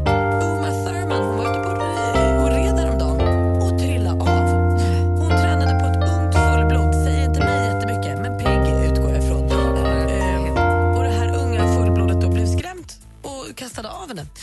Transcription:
<<
  \new Staff \with { instrumentName = "Tine electric piano" } { \time 6/8 \key bes \major \tempo 4. = 57 << { r2 <f'' d'''>8 <d'' bes''>16 <a' f''>16~ | <a' f''>16 r2 r8. | r2 g''8 d''8 | r2. |
r2 ees''8 bes''8 | r2. | } \\ { <d' g' bes' f''>4~ <d' g' bes' f''>16 r16 <d' g' bes' c''>4~ <d' g' bes' c''>16 r16 | <c' g' bes' e''>4~ <c' g' bes' e''>16 r16 <c' f' a' d'' ees''>4~ <c' f' a' d'' ees''>16 r16 | <d' f' bes' f''>4~ <d' f' bes' f''>16 r16 <ees' a' c'' f''>4~ <ees' a' c'' f''>16 r16 | <ees' ges' bes' f''>4~ <ees' ges' bes' f''>16 r16 <d' g' a' b' f''>4~ <d' g' a' b' f''>16 r16 |
<c' g' bes' ees''>4~ <c' g' bes' ees''>16 r16 <c' g' bes' des'' d''>4~ <c' g' bes' des'' d''>16 r16 | <d' f' bes' f''>4~ <d' f' bes' f''>16 r16 <c' f' a' ees''>4~ <c' f' a' ees''>16 r16 | } >> }
  \new Staff \with { instrumentName = "Tine electric piano" } { \clef bass \time 6/8 \key bes \major g,2. | <c, c>4. f,4. | f,4. f,4. | <ees, ees>4. g,4. |
<c, c>2. | f,4. f,4. | }
>>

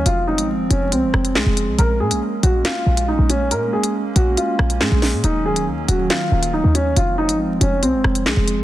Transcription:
<<
  \new Staff \with { instrumentName = "Upright piano" } { \time 4/4 \key bes \minor \tempo 4 = 139 f'8 ees'8 r8 des'8 c'4 aes4 | bes'8 aes'8 r8 ges'8 f'4 ees'8 des'8 | bes'8 aes'8 r8 ges'8 f'4 aes4 | ees'8 aes'8 r8 ges'8 f'4 ees'8 des'8 |
f'8 ees'8 r8 des'8 c'4 aes4 | }
  \new Staff \with { instrumentName = "Analog synth pad" } { \clef bass \time 4/4 \key bes \minor << { <f c'>1 | des'1~ | des'1 | <ees ges>1 |
<f c'>1 | } \\ { aes1 | bes1~ | bes1~ | bes1 |
aes1 | } >> }
  \new Staff \with { instrumentName = "808-style bass" } { \clef bass \time 4/4 \key bes \minor f,,8. aes,,16. f,,16. f,,8 c,16 f,,16 f,,8 c,16 f,,8 c,16 | bes,,8 bes,16 bes,,16 r8 bes,,8 r8 bes,,8. bes,,8. | bes,8 r4 bes,,8 r8 bes,,8 bes,16 bes,,8 bes,16 | ees,,4 ees,8 ees,,8 r8 ees,,8. ees,8. |
f,,8. aes,,16. f,,16. f,,8 c,16 f,,16 f,,8 c,16 f,,8 c,16 | }
  \new DrumStaff \with { instrumentName = "Drums" } \drummode { \time 4/4 hh8. hh16 r8 hh8 hh8 ss16 hh16 <hc sn>8 hh8 | hh8. hh16 r8 hh8 <hc hh sn>8. hh16 r8 hh8 | hh8. hh16 r8 hh8 hh8 ss16 hh16 <hc sn>8 <hho sn>8 | hh8. hh16 r8 hh8 <hc hh sn>8. hh16 r8 hh8 |
hh8. hh16 r8 hh8 hh8 ss16 hh16 <hc sn>8 hh8 | }
>>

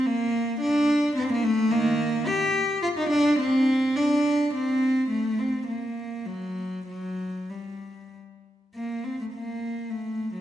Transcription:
\new Staff \with { instrumentName = "Cello" } { \time 3/4 \key bes \major \tempo 4 = 105 bes4 d'4 c'16 bes16 a8 | <ees bes>4 g'4 f'16 ees'16 d'8 | c'4 d'4 c'4 | a8 c'8 bes4 fis4 |
fis4 g4 r4 | bes8 c'16 a16 bes4 a8. fis16 | }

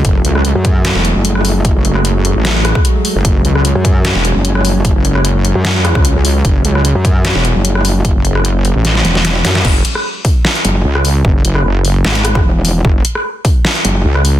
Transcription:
<<
  \new Staff \with { instrumentName = "Analog synth pad" } { \clef bass \time 4/4 \key fis \minor \tempo 4 = 150 << { a1~ | a1 | cis'1~ | cis'1~ |
cis'1~ | cis'1 | r1 | r1 |
r1 | } \\ { <fis gis>1~ | <fis gis>1~ | <fis gis>1~ | <fis gis>1~ |
<fis gis>1~ | <fis gis>1 | r1 | r1 |
r1 | } >> }
  \new Staff \with { instrumentName = "Wobble bass" } { \clef bass \time 4/4 \key fis \minor r4 r16 fis,4 r8 fis,,4~ fis,,16~ | fis,,16 r2. r8. | r4 r16 fis,4 r8 fis,,4~ fis,,16~ | fis,,16 r4. fis,4 cis,8 r8. |
r4 r16 fis,4 r8 fis,,4~ fis,,16~ | fis,,16 r2 r16 e,,4 fis,8 | r2 r8 fis,,8 r4 | r2 gis,,4 e,,4 |
r2 r8 fis,,8 r4 | }
  \new Staff \with { instrumentName = "Wobble bass" } { \clef bass \time 4/4 \key fis \minor fis,,8 cis,8. r4 e,,8 r4 r16 | r16 fis,,4. a,,4 r4 fis,,16 | fis,,8 cis,8. r4 e,,8 r4 r16 | r16 fis,,4. r4. cis,8. |
fis,,8 cis,8. r4 e,,8 r4 r16 | r16 fis,,4. a,,8. r4. | fis,,8 r2 r8 cis,4 | fis,,8 fis,,8 fis,,4 r2 |
fis,,8 r2 r8 cis,4 | }
  \new DrumStaff \with { instrumentName = "Drums" } \drummode { \time 4/4 <hh bd>8 hh16 ss16 hh8 <hh bd>8 <hh sn>8 hh8 hh16 ss16 hho8 | <hh bd>8 hh16 ss16 hh8 hh8 <hh sn>8 <hh ss>16 <bd ss>16 hh8 hho8 | <hh bd>8 hh16 ss16 hh8 <hh bd>8 <hh sn>8 hh8 hh16 ss16 hho8 | <hh bd>8 hh16 ss16 hh8 hh8 <hh sn>8 <hh ss>16 <bd ss>16 hh8 hho8 |
<hh bd>8 hh16 ss16 hh8 <hh bd>8 <hh sn>8 hh8 hh16 ss16 hho8 | <hh bd>8 hh16 ss16 hh8 hh8 <hh sn>16 sn16 hh16 sn16 <hh sn>8 <hho sn>16 sn16 | <cymc bd>8 hh16 ss16 r8 <hho bd>8 sn16 hh16 hh8 r16 ss16 hho8 | bd8 hh16 ss16 r8 hho8 sn16 hh16 <hh ss>16 <bd ss>16 r8 hho8 |
bd8 hh16 ss16 r8 <hho bd>8 sn16 hh16 hh8 r16 ss16 hho8 | }
>>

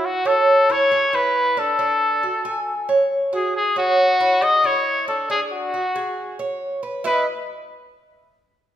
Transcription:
<<
  \new Staff \with { instrumentName = "Trumpet" } { \time 4/4 \key e \major \tempo 4 = 137 fis'8 a'4 cis''4 b'4 a'8~ | a'2~ a'8 r4 gis'8 | gis'8 fis'4. dis''8 cis''4 a'8 | gis'8 fis'2 r4. |
b'8 r2. r8 | }
  \new Staff \with { instrumentName = "Cuban tres" } { \time 4/4 \key e \major fis'8 cis'4 e'8 gis'8 e'4 d'8 | d'4 fis'8 gis''4 cis''4 fis'8~ | fis'8 cis'4 e'8 gis'8 e'4 d'8 | d'4 fis'8 gis'4 cis''4 b'8 |
<e' b' dis''>8 r2. r8 | }
>>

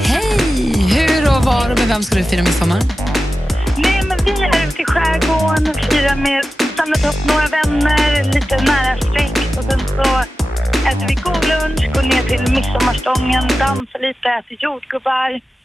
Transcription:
<<
  \new Staff \with { instrumentName = "Detuned saw bass" } { \clef bass \time 4/4 \key g \minor \tempo 4 = 174 r8 g,,4. d,4. g,8 | g,,4. r8 bes,,4. g,8 | r8 g,,4. a,,2 | g,,4. r8 bes,,4. g,8 |
r8 g,,4. r2 | g,,4. r8 bes,,4. g,8 | r8 g,,4. a,,2 | g,,4. r8 bes,,4. g,8 |
r8 g,,4. d,4. g,8 | g,,4. r8 bes,,4. g,8 | }
  \new DrumStaff \with { instrumentName = "Drums" } \drummode { \time 4/4 <hh bd>16 sn16 hh16 sn16 <hh sn>8 hh8 <hh bd>8 <hh bd sn>16 hh16 <hh sn>16 sn16 <hh bd>16 hh16 | <hh bd>16 sn16 hh8 <hh sn>8 hh8 <hh bd>8 hh16 hh16 <hh sn>16 sn16 hh16 hh16 | <hh bd>16 sn16 hh16 sn16 <hh sn>8 hh8 <hh bd>8 <hh bd sn>16 hh16 <hh sn>8 <hh bd>16 hh16 | <hh bd>16 sn16 hh8 <hh sn>8 hh8 <hh bd>8 hh16 hh16 <hh sn>16 sn16 hh16 hh16 |
<hh bd>16 sn16 hh16 <hh sn>16 <hh sn>8 <hh sn>8 hh8 <hh sn>16 hh16 <hh sn>16 sn16 hh16 hh16 | <cymc hh bd>16 sn16 hh8 <hh sn>8 hh8 <hh bd>8 hh16 hh16 <hh sn>16 sn16 hh16 hh16 | <hh bd>16 sn16 hh16 sn16 <hh sn>8 hh8 <hh bd>8 <hh bd sn>16 hh16 <hh sn>8 <hh bd>16 hh16 | <hh bd>16 sn16 hh8 <hh sn>8 hh8 <hh bd>8 hh16 hh16 <hh sn>16 sn16 hh16 hh16 |
<hh bd>16 sn16 hh16 sn16 <hh sn>8 hh8 <hh bd>8 <hh bd sn>16 hh16 <hh sn>16 sn16 <hh bd>16 hh16 | <hh bd>16 sn16 hh8 <hh sn>8 hh8 <hh bd>8 hh16 hh16 <hh sn>16 sn16 hh16 hh16 | }
>>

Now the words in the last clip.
Hej! Hur och var och med vem ska du fira midsommar? Nej, men vi är ute i skärgården, firar med, samlat ihop några vänner, lite nära släkt och sen så äter vi god lunch, går ner till midsommarstången, dansar lite, äter jordgubbar.